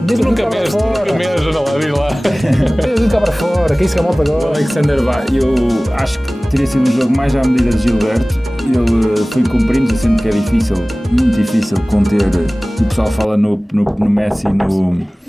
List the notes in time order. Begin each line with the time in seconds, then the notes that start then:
Already playing: G#2 A#3 C4 D#4 F4
0.09 C4 G#4, cross-stick, shaker
0.22 G#2 A#3 C4 D#4 F4 C5, kick, shaker
0.37 shaker
0.51 D#4 G#4 C5, shaker
0.66 G#2 A#3 C4 D#4 F4, cross-stick, shaker
0.79 kick, shaker
0.95 C4 G#4, cross-stick, shaker
1.08 G#2 A#3 C4 D#4 F4 G#4, cross-stick, shaker
1.24 C4 G#4, shaker
1.38 D#4 C5, kick, snare, shaker
1.52 snare, shaker
1.66 G#2 A#3 C4 C#4 D#4 F4 A#4, snare, shaker
1.82 C4 G#4, shaker
1.95 D#4 C5, kick, mid tom, shaker
2.10 G#2 A#3 C4 D#4 F4, mid tom, shaker
2.24 snare, shaker
2.39 floor tom, shaker
2.53 C#2 G#3 A#3 C#4 D#4 F4 G#4, kick, shaker
2.68 C#4 A#4, shaker
2.82 C4 G#4 A#4, shaker
2.97 G#1 G#3 A#3 D#4 F4 C5, cross-stick, shaker
3.10 C#4 A#4, kick, shaker
3.26 cross-stick, shaker
3.39 G#3 A#3 C4 D#4 F4 G#4 A#4, cross-stick, open hi-hat, shaker
3.54 A#1 C5, shaker
3.68 C2 A#4, kick, shaker
3.83 C#4 A#4, shaker
3.97 G#3 A#3 D#4 F4 G#4, cross-stick
4.12 C#2 D#4 C5, kick, shaker
4.26 kick, cross-stick, shaker
4.41 C#4 A#4, shaker
4.55 G#3 A#3 D#4 F4, open hi-hat, shaker
4.70 F4 C#5, cross-stick, shaker
4.84 C#2 G#3 A#3 C#4 D#4 F4 A#4, kick, shaker
4.98 shaker
5.13 C4 G#4, shaker
5.27 G#1 G#3 A#3 D#4 F4 C5, cross-stick, shaker
5.41 C#5, kick, shaker
5.57 C#4 A#4, cross-stick, shaker
5.70 G#3 A#3 D#4 F4, open hi-hat, shaker
5.85 A#1 D#4 A#4 C5, shaker
5.99 C2 F4 A#4 C#5, kick, shaker
6.14 shaker
6.28 G#3 A#3 C#4 D#4 F4 G#4 A#4, cross-stick
6.43 C#2 D#4 G#4 C5, kick, shaker
6.56 C#5, kick, cross-stick, shaker
6.71 G#3 A#3 D#4 F4, shaker
6.86 F4 C#5, open hi-hat, shaker
7.01 cross-stick, shaker
7.14 G#1 D#3 G#3 A#3 C4 D#4 F4 G#4, kick, shaker
7.29 C#4 A#4, shaker
7.44 C4 G#4 A#4, shaker
7.58 F1 A#3 C4 D#4 F4 C5, cross-stick, shaker
7.72 D#4 A#4, kick, shaker
7.87 cross-stick, shaker
8.01 A#3 C4 D#4 F4 G#4 A#4, cross-stick, open hi-hat, shaker
8.16 G#1 C5, shaker
8.30 A#1 A#4, kick, shaker
8.45 C#4 A#4, shaker
8.59 A#3 C4 D#4 F4 G#4, cross-stick
8.67 F4
8.74 C2 D#4 G#4 C5, kick, shaker
8.87 kick, cross-stick, shaker
9.02 C#4 A#4, shaker
9.16 A#3 C4 D#4 F4, open hi-hat, shaker
9.32 D#4 C5, cross-stick, shaker
9.45 G#1 A#3 C4 D#4 F4 G#4 A#4, kick, shaker
9.60 shaker
9.74 C#4 A#4, shaker
9.89 F1 A#3 C4 D#4 F4 C5, cross-stick, shaker
10.03 D#5, kick, shaker
10.18 D#4 C5, cross-stick, shaker
10.32 A#3 C4 D#4 F4, open hi-hat, shaker
10.47 G#1 C#4 A#4, shaker
10.61 A#1 D#4 C5, kick, shaker
10.76 shaker
10.90 A#3 C4 C#4 D#4 F4 A#4 C5, cross-stick, shaker
11.05 C2 C4 G#4, kick, shaker
11.18 C5, kick, cross-stick, shaker
11.33 A#3 C4 D#4 F4, shaker
11.47 D#4 C5, open hi-hat, shaker
11.63 cross-stick, shaker
11.76 C#2 G#3 A#3 C#4 D#4 F4 G#4, kick, shaker
11.91 C#4 A#4, shaker
12.05 C4 G#4 A#4, shaker
12.20 G#1 G#3 A#3 D#4 F4 C5, cross-stick, shaker
12.33 C#4 A#4, kick, shaker
12.49 cross-stick, shaker
12.62 G#3 A#3 C4 D#4 F4 G#4 A#4, cross-stick, open hi-hat, shaker
12.77 A#1 C5, shaker
12.91 C2 A#4, kick, shaker
13.06 C#4 A#4, shaker
13.20 G#3 A#3 D#4 F4 G#4, cross-stick